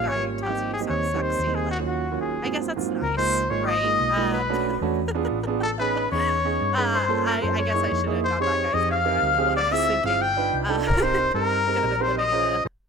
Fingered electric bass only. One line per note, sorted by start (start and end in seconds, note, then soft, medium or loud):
0.07 0.83 G#1 medium
0.89 1.35 D#2 medium
1.39 2.15 D#2 medium
3.02 3.47 C#2 medium
3.50 3.96 G#1 medium
4.00 4.76 B1 medium
4.81 5.27 E2 medium
5.31 6.07 A1 medium
6.12 6.57 E2 loud
6.61 7.37 G2 medium
7.43 7.88 F#2 medium
7.92 8.68 F2 medium
8.74 9.19 F2 medium
9.22 9.98 D2 medium
10.04 10.49 G1 medium
10.53 11.29 C2 medium
11.34 11.80 G2 medium
11.83 12.59 A#1 medium